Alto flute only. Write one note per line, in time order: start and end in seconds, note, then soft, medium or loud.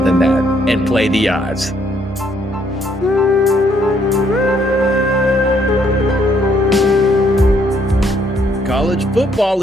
0.00 1.18 C4 medium
3.01 3.72 G4 medium
3.70 3.99 G#4 medium
4.00 4.24 G4 medium
4.26 4.55 C5 medium
4.58 5.70 C5 medium
5.68 5.79 G#4 medium
5.77 5.86 C5 medium
5.84 5.93 G#4 medium
5.91 6.02 C5 medium
6.01 6.11 G#4 medium
6.09 6.20 C5 medium
6.19 6.41 G#4 medium
6.40 7.84 G4 medium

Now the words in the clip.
than that and play the odds. College football